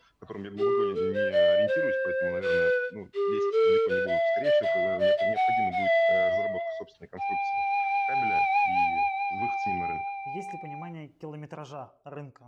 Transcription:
0.58 G4
0.95 A4
1.13 C5
1.31 D5
1.68 C5
2.41 B4
3.14 G4
3.52 A4
3.89 B4
4.08 E5
4.44 D5
4.62 E5
4.99 D5
5.17 E5
5.35 F#5
5.71 E5
7.18 G5

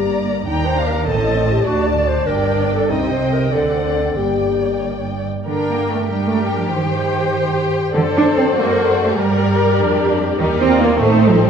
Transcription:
Already playing: G1 G2 A#3 G4 D5 A#5
0.45 D#2 D4 D#4 G5 A#5
0.67 C5
0.77 F5
0.87 A#4
1.06 A1 A2 C4 A4 D#5 A5
1.52 G4
1.66 D2 D4 F#4 D5 A5
1.88 D5
2.08 C5
2.27 G1 G2 D4 A#4 D5 G5
2.75 A4
2.90 C2 C3 C4 D#4 D#5 G5
3.12 C5
3.33 A#4
3.52 D2 D3 C4 A4 D5 F#5
4.17 G1 G2 A#3 G4 D5 G5
5.47 G2 D3 D4 A#4 G5
5.69 A#3
5.90 A3
6.09 G3 D4 G4 A#4 G5
6.27 A3
6.41 G3
6.57 F3
6.71 G2 D#3 G4 C5 G5
7.33 G4
7.94 F#2 D3 A4 C5 D5
8.16 D4
8.36 C4
8.55 A#3 F#4
9.02 A3
9.17 G2 G3 G4 A#4 D5
9.79 F2 D4
10.38 D#2 D#3 D#4 G4 A#4 D5
10.60 C4
10.69 F4
10.79 A#3
10.97 A1 A3 C4 D#4 A4 C5
11.27 F3
11.43 G3

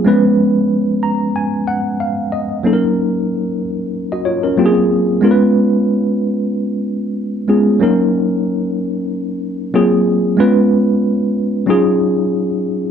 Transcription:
0.05 F3 G#3 B3 C#4 B4
1.03 A#5
1.36 G#5
1.68 F#5
2.00 F5
2.32 D#5
2.63 F#3 A#3 C#4 D#4 A4
2.73 A#4
4.12 F#4 D#5
4.25 F4 C#5
4.43 C#4 A#4
4.57 F#3 A#3 C4 F4 G4
4.66 G#4
5.21 G#3 B3 C#4 F4 A#4
5.31 B4
7.48 G#3 B3 C#4 F4 G#4
7.79 F#3 A#3 C#4 D#4 A#4
9.74 F#3 A#3 C4 F4 G#4
10.37 G#3 B3 C#4 F4 B4
11.66 F#3 C#4 D#4 F4 G#4

